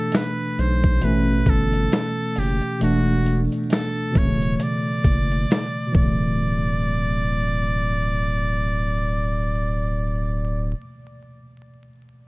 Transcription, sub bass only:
0.59 B1
1.03 A1
1.47 G1
2.37 F#1
2.82 E1
4.16 D1
5.05 F#1
5.95 D1

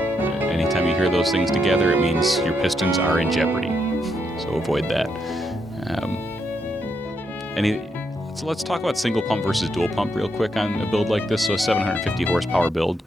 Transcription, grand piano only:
Already playing: A1 C#4 E4 A4
0.18 C#2
0.40 C#4 E4 G#4
0.63 C#4 E4 G#4
0.83 C#4 E4 G#4
1.06 C#4 E4 G#4
1.26 C#4 E4 G#4
1.49 C#2
1.71 C#4 G#4 B4
1.93 C#4 G#4 B4
2.15 C#4 G#4 B4
2.37 C#4 G#4 B4
2.59 C#4 G#4 B4
2.80 F#2
3.03 E4 F#4 A4
3.24 E4 F#4 A4
3.46 E4 F#4 A4
3.69 D2
3.91 D4 F#4 B4
4.13 E2
4.37 C#4 E4 A4
4.59 C#4 E4 A4
4.82 C#4 E4 A4
5.05 E2
5.28 B3 E4 G#4
5.50 A1
5.72 E4
5.95 C#4
6.16 E4
6.39 C#4
6.61 E2
6.83 C#2
7.05 E4
7.28 C#4
7.49 E4
7.71 C#4
7.93 C#3
8.16 F#2
8.37 F#4
8.59 C#4
8.81 F#4
9.03 C#4
9.25 C#3
9.47 A1
9.69 F#4
9.90 C#4
10.11 F#4
10.34 C#4
10.55 A2
10.76 A1
10.98 E4
11.20 C#4
11.41 E4
11.63 C#4
11.84 E2
12.07 B1
12.29 D#4
12.51 B3

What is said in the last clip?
Uh, anytime you hear those things together, it means your pistons are in jeopardy. So avoid that. Um, any, so let's talk about single pump versus dual pump real quick on a build like this. So a 750 horsepower build.